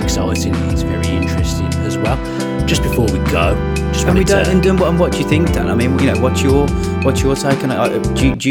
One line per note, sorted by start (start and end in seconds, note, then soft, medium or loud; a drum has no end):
0.00 1.80 E2 medium
0.00 2.72 C3 medium
0.00 2.35 G3 medium
0.00 2.36 C4 medium
0.00 2.71 E4 medium
0.00 2.37 E4 medium
0.00 5.43 B4 medium
0.00 kick loud
0.00 shaker soft
0.04 2.38 B4 medium
0.35 open hi-hat medium
0.35 claves medium
0.35 shaker medium
0.54 snare medium
0.54 shaker soft
0.70 kick loud
0.70 shaker soft
1.04 open hi-hat medium
1.04 shaker medium
1.22 claves medium
1.22 shaker soft
1.38 kick medium
1.38 shaker soft
1.72 open hi-hat medium
1.72 shaker medium
1.91 shaker soft
2.06 kick medium
2.06 snare medium
2.06 claves medium
2.06 shaker soft
2.25 shaker soft
2.39 2.70 G3 medium
2.39 2.70 C4 medium
2.39 2.71 E4 medium
2.39 2.71 B4 medium
2.39 open hi-hat medium
2.39 shaker medium
2.59 5.13 D2 medium
2.59 shaker soft
2.72 5.44 F3 medium
2.72 5.08 G3 medium
2.72 5.09 D4 medium
2.72 5.09 F4 medium
2.72 5.44 G4 medium
2.72 kick loud
2.72 shaker soft
2.77 5.10 B4 medium
2.93 claves medium
2.93 shaker soft
3.08 open hi-hat medium
3.08 shaker medium
3.27 snare medium
3.27 shaker soft
3.42 kick loud
3.42 shaker soft
3.76 open hi-hat medium
3.76 claves medium
3.76 shaker medium
3.95 shaker soft
4.10 kick loud
4.10 shaker soft
4.29 shaker soft
4.45 open hi-hat medium
4.45 shaker medium
4.63 claves medium
4.63 shaker soft
4.79 snare medium
4.79 high tom medium
4.79 shaker soft
4.97 high tom medium
4.97 shaker soft
5.11 5.36 A1 medium
5.11 5.42 G3 medium
5.11 5.43 D4 medium
5.11 5.43 F4 medium
5.11 5.44 B4 medium
5.11 open hi-hat medium
5.11 shaker medium
5.31 mid tom medium
5.31 shaker soft
5.44 7.25 F2 medium
5.44 7.80 G3 medium
5.44 8.17 A3 medium
5.44 7.81 E4 medium
5.44 7.82 F4 medium
5.44 8.17 G4 medium
5.44 kick loud
5.44 open hi-hat soft
5.44 shaker soft
5.49 7.83 A4 medium
5.81 shaker medium
6.00 snare medium
6.00 open hi-hat medium
6.00 shaker soft
6.15 open hi-hat soft
6.15 claves medium
6.15 shaker soft
6.49 kick loud
6.49 shaker medium
6.68 kick loud
6.68 open hi-hat medium
6.68 shaker soft
6.83 open hi-hat soft
6.83 shaker soft
7.02 claves medium
7.17 kick medium
7.17 shaker medium
7.36 open hi-hat medium
7.36 shaker soft
7.51 snare medium
7.51 open hi-hat soft
7.51 shaker soft
7.70 shaker soft
7.84 8.15 G3 medium
7.84 8.16 E4 medium
7.84 8.16 F4 medium
7.84 8.16 A4 medium
7.84 claves medium
7.84 shaker medium
8.04 8.34 C2 medium
8.04 open hi-hat medium
8.04 shaker soft
8.17 8.34 C3 medium
8.17 8.34 G3 medium
8.17 8.34 C4 medium
8.17 8.34 E4 medium
8.17 8.34 B4 medium
8.17 kick loud
8.17 open hi-hat soft
8.17 shaker soft
8.22 8.34 B4 medium